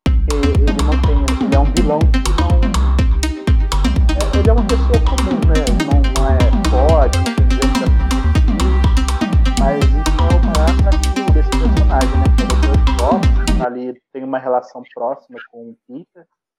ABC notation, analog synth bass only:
X:1
M:4/4
L:1/16
Q:1/4=123
K:Cm
V:1 name="Analog synth bass" clef=bass
C,,2 G,,, E,, z2 C,,4- C,, z3 G,,, z | z2 G,,, E,, z2 C,,4- C,, z3 G,,, C,, | C,,2 G,,, E,, z2 C,,4- C,, z3 G,,, z | z2 G,,, E,, z2 C,,4 F,, z3 G,,, z |
C,,2 G,,, E,, z2 C,,4- C,, z3 G,,, z | z2 G,,, E,, z2 C,,4- C,, z3 G,,, C,, | C,,2 G,,, E,, z2 C,,4- C,, z3 G,,, z |]